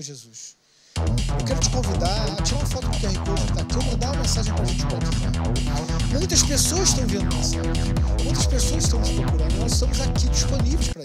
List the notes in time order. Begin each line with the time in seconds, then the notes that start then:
0.96 E2 E3 B3, closed hi-hat
1.07 E1 B2, closed hi-hat
1.18 E1, open hi-hat
1.29 E1 D3, closed hi-hat
1.40 A2, closed hi-hat
1.51 E1 E3, closed hi-hat
1.62 E1 A2, open hi-hat
1.73 E1 G2, closed hi-hat
1.83 E2, closed hi-hat
1.94 E1 B2, closed hi-hat
2.05 E1, open hi-hat
2.16 E1 D3, closed hi-hat
2.27 E3, closed hi-hat
2.38 E1 E3, closed hi-hat
2.49 E1 A2, open hi-hat
2.60 E1 G2, closed hi-hat
2.71 E2, closed hi-hat
2.82 E1 E2, closed hi-hat
2.93 E1, open hi-hat
3.04 E1 F2, closed hi-hat
3.15 E2, closed hi-hat
3.26 E1 E3, closed hi-hat
3.37 E1 G2, open hi-hat
3.48 E1 G2, closed hi-hat
3.59 E2, closed hi-hat
3.70 E1 E2, closed hi-hat
3.80 E1, open hi-hat
3.91 E1 E2, closed hi-hat
4.02 E2, closed hi-hat
4.13 E1 E3, closed hi-hat
4.24 E1 E2, open hi-hat
4.35 E1 G2, closed hi-hat
4.46 E2, closed hi-hat
4.57 E1 B2, closed hi-hat
4.68 E1, open hi-hat
4.79 E1 D3, closed hi-hat
4.90 A2, closed hi-hat
5.01 E1 E3, closed hi-hat
5.12 E1 A2, open hi-hat
5.23 E1 G2, closed hi-hat
5.34 E2, closed hi-hat
5.45 E1 B2, closed hi-hat
5.56 E1, open hi-hat
5.67 E1 D3, closed hi-hat
5.78 E3, closed hi-hat
5.89 E1 E3, closed hi-hat
5.99 E1 A2, open hi-hat
6.11 E1 G2, closed hi-hat
6.21 E2, closed hi-hat
6.32 E1 E2, closed hi-hat
6.43 E1, open hi-hat
6.54 E1 F2, closed hi-hat
6.65 E2, closed hi-hat
6.76 E1 E3, closed hi-hat
6.87 E1 G2, open hi-hat
6.98 E1 G2, closed hi-hat
7.09 E2, closed hi-hat
7.20 E1 E2, closed hi-hat
7.31 E1, open hi-hat
7.42 E1 E2, closed hi-hat
7.53 E2, closed hi-hat
7.64 E1 E3, closed hi-hat
7.75 E1 E2, open hi-hat
7.86 E1 G2, closed hi-hat
7.97 D2, kick, closed hi-hat
8.08 D1 A2, closed hi-hat
8.18 D1, open hi-hat
8.29 D1 C3, closed hi-hat
8.40 G2, kick, closed hi-hat
8.51 D1 D3, closed hi-hat
8.62 D1 G2, open hi-hat
8.73 D1 F2, closed hi-hat
8.84 D2, kick, closed hi-hat
8.95 D1 A2, closed hi-hat
9.06 D1, open hi-hat
9.17 D1 C3, closed hi-hat
9.28 D3, kick, closed hi-hat
9.39 D1 D3, closed hi-hat
9.50 D1 G2, open hi-hat
9.61 D1 F2, closed hi-hat
9.72 D2, kick, closed hi-hat
9.83 D1 D2, closed hi-hat
9.94 D1, open hi-hat
10.05 D1 E2, closed hi-hat
10.16 D2, kick, closed hi-hat
10.27 D1 D3, closed hi-hat
10.37 D1 F2, open hi-hat
10.48 D1 F2, closed hi-hat
10.59 D2, kick, closed hi-hat
10.70 D1 D2, closed hi-hat
10.81 D1, open hi-hat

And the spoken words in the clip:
Jesus. Eu quero te convidar a tirar uma foto do QR Code que está aqui ou mandar uma mensagem para a gente para o WhatsApp. Muitas pessoas estão enviando mensagens, muitas pessoas estão nos procurando, e nós estamos aqui disponíveis para